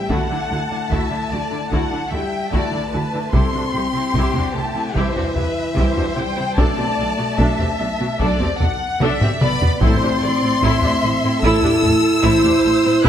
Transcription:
0.09 D2 D3 A3 E4 F#4 F#5 A5, taiko
0.30 D3 D4 E4
0.50 D2 D3 E4 F#4
0.71 D3 D4 E4
0.90 D2 D3 E4 F#4 E5, taiko
1.09 D3 D4 E4
1.29 D2 D3 E4 F#4 D5
1.50 D3 D4 E4
1.70 D2 D3 E4 F#4 F#5, taiko
1.92 D3 D4 E4
2.11 D2 D3 G3 E4 F#4 E5 G5
2.50 D2 D3 A3 E4 F#4 D5 A5, taiko
2.72 D3 D4 E4
2.90 D2 D3 E4 F#4 B4
3.13 D3 D4 E4
3.31 C2 C3 C4 E4 G4 A4 C6, taiko
3.53 C3 D4 F#4
3.72 C2 C3 E4 G4
3.93 C3 C4 E4
4.14 C2 C3 E4 G4, taiko
4.34 C3 D4 F#4, taiko low
4.52 C3 A3 A5
4.56 C2 E4 G4
4.74 C3 C4 E4
4.93 C2 C3 E3 E4 G4 C5 E5, taiko
5.15 C3 D4 F#4, taiko low
5.34 C2 C3 E4 G4 B4, taiko low
5.75 C2 C3 E4 G4 C5, taiko
5.96 C3 D4 F#4, taiko low
6.14 C2 C3 G3 E4 G4 G5
6.36 C3 C4 E4
6.57 B1 B2 A3 D4 A4 D5 A5, taiko
6.77 B2 C4 G4
6.98 B1 B2 D4 A4
7.18 B2 B3 F#4
7.38 B1 B2 D4 A4 E5, taiko
7.58 B2 C4 G4, taiko low
7.79 B1 B2 D4 A4
7.99 B2 B3 F#4
8.19 B1 B2 D4 A4 D5, taiko
8.40 B2 C4 G4, taiko low
8.60 B1 B2 D4 A4 F#5, taiko low
9.00 B1 B2 D4 A4 E5, taiko mid
9.21 B2 C4 G4, taiko low-mid
9.40 B1 B2 B3 D4 A4 D5 B5, taiko mid
9.61 B2 B3 F#4, taiko low
9.81 A1 A2 C4 E4 A4 C5 C6, taiko
10.02 A2 D4 G4
10.22 A1 A2 E4 A4 D5
10.42 A2 C4 E4
10.62 A1 A2 E4 A4 E5, taiko
10.82 A2 D4 G4, taiko low
11.03 A1 A2 E4 A4
11.23 A2 C4 E4
11.42 A1 A2 E4 A4 E6, taiko
11.63 A2 D4 G4, taiko low
11.83 A1 A2 E4 A4, taiko low
12.23 A1 A2 E4 A4 C5, taiko
12.44 A2 D4 G4, taiko low
12.63 A1 A2 E4 A4
12.83 A2 C4 E4
13.03 D2 D3 E4 F#4 A4 B4 F#6, taiko

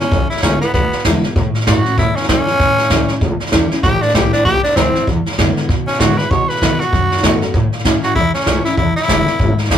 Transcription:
0.00 B3 C#4 E4
0.11 B1 E2, kick, snare
0.30 E4, muted upright bass stroke, snare
0.37 snare
0.42 C#2 D3 G#3 B3 C#4 E4, kick, snare, hi-hat pedal
0.61 B3 E4, muted upright bass stroke, snare
0.74 D2 B2 B3, kick, snare
0.92 muted upright bass stroke, snare
0.99 snare
1.05 E2 D3 G#3 B3 E4, kick, snare, hi-hat pedal
1.23 B3 E4, muted upright bass stroke, snare
1.36 A2, kick, snare
1.54 muted upright bass stroke, snare
1.61 snare
1.66 G2 E3 G3 C#4 E4 F#4, kick, snare, hi-hat pedal
1.85 C#4 E4, muted upright bass stroke, snare
1.97 E2 A2 E4, kick, snare
2.16 C#4, snare
2.23 snare
2.29 F#2 E3 G3 C#4 E4, kick, snare, hi-hat pedal
2.47 C#4 E4, muted upright bass stroke, snare
2.60 E2 A2, kick, snare
2.78 muted upright bass stroke, snare
2.84 snare
2.90 D2 E3 G3 C#4 E4, kick, snare, hi-hat pedal
3.08 C#4 E4, snare
3.21 C#2 E2, kick, snare
3.40 muted upright bass stroke, snare
3.46 snare
3.52 E2 E3 G3 C#4 E4, kick, snare, hi-hat pedal
3.70 C#4 E4, muted upright bass stroke, snare
3.83 A1 A2 G4, kick, snare
4.02 D4, muted upright bass stroke, snare
4.08 snare
4.14 B1 E3 G3 C4 E4 G4, kick, snare, hi-hat pedal
4.33 D4, snare
4.45 C2 E2 G4, kick, snare
4.64 D4, muted upright bass stroke, snare
4.70 snare
4.76 D2 E3 G3 C4 E4, kick, snare, hi-hat pedal
4.94 C4 E4, muted upright bass stroke, snare
5.07 E2, kick, snare
5.26 muted upright bass stroke, snare
5.32 snare
5.38 F#2 D3 G#3 B3 E4, kick, snare, hi-hat pedal
5.56 muted upright bass stroke, snare
5.69 G#2 B2, kick, snare
5.87 C#4, muted upright bass stroke, snare
5.94 snare
6.00 A2 D3 G#3 B3 E4 F#4, kick, snare, hi-hat pedal
6.18 B3 E4 B4, muted upright bass stroke, snare
6.30 B2 C#5, kick, snare
6.48 B4, muted upright bass stroke, snare
6.56 snare
6.62 D#3 A3 B3 F#4, kick, snare, hi-hat pedal
6.80 B3 F#4, muted upright bass stroke, snare
6.93 F#2 C#3, kick, snare
7.10 muted upright bass stroke, snare
7.17 snare
7.23 B2 D#3 A3 B3 F#4, kick, snare, hi-hat pedal
7.41 B3 F#4, muted upright bass stroke, snare
7.54 A2, kick, snare
7.72 muted upright bass stroke, snare
7.79 snare
7.84 G2 E3 G3 C#4 E4, kick, snare, hi-hat pedal
8.03 F#4, muted upright bass stroke, snare
8.15 E2 E4, kick, snare
8.33 C#4, muted upright bass stroke, snare
8.41 snare
8.45 C#2 E3 G3 C#4 E4, kick, snare, hi-hat pedal
8.65 C#4 E4, snare
8.77 E2 E4, kick, snare
8.96 E4, muted upright bass stroke, snare
9.03 snare
9.07 E1 D3 G#3 B3 E4, kick, snare, hi-hat pedal
9.25 B3 E4, muted upright bass stroke, snare
9.39 G#1 G#2, kick, snare
9.58 muted upright bass stroke, snare
9.65 snare
9.70 A1 A2, kick, snare, hi-hat pedal

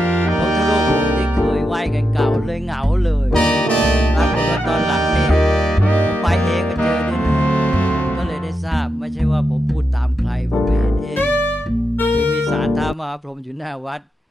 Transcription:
Already playing: F2 D4 F4 G4 A#4 F5
0.26 A#3 D#4 G4 A#4 D5 G5
0.38 D#2
0.87 C2 C4 D4 D#4 G4 A4
1.36 G1 A#3 D4 F4 G4 A4
1.70 muted upright bass stroke
1.86 A1
2.18 A#3 D4 F4 G4 A4
2.34 F1
2.83 G1
3.31 D#2 D3 D#3 G3 A#3 F4 G4 D5 D#5 A#5
3.65 A#2 D3 A3 G4 D5 D#5 A5
3.82 C2
4.15 A#3 D4 D#4 G4 A#4 D5 G5
4.31 A#1 D3 G3 A#3 G4 D5 D#5 A#5
4.57 F#5
4.65 A#3 D#4 G4 A#4 D5 G5
4.79 F2
4.97 D#2
5.12 D2
5.29 D#2 G3 A#3 D#4 F4 G4 D5 D#5
5.77 G2 G3 A#3 D#4 G4 D5 D#5
6.11 muted upright bass stroke
6.27 F2 G3 A#3 D#4 G4 D5
6.76 D#2 G3 A#3 D4 D#4 G4 D#5
7.11 F#3 A3 C4 F4 F#4 C5
7.25 D2
7.73 F#2
7.90 D2
8.06 C2
8.23 F2
8.71 D#2
9.19 D2
9.69 C2
10.18 A#1
10.52 G3 A#3 D4 F4 A4
10.67 A1
11.02 muted upright bass stroke
11.17 G1 D5
11.66 A#1
12.00 A#4
12.14 D2
12.47 G3 A#3 D4 F4 A4
12.63 A#1
12.79 G1

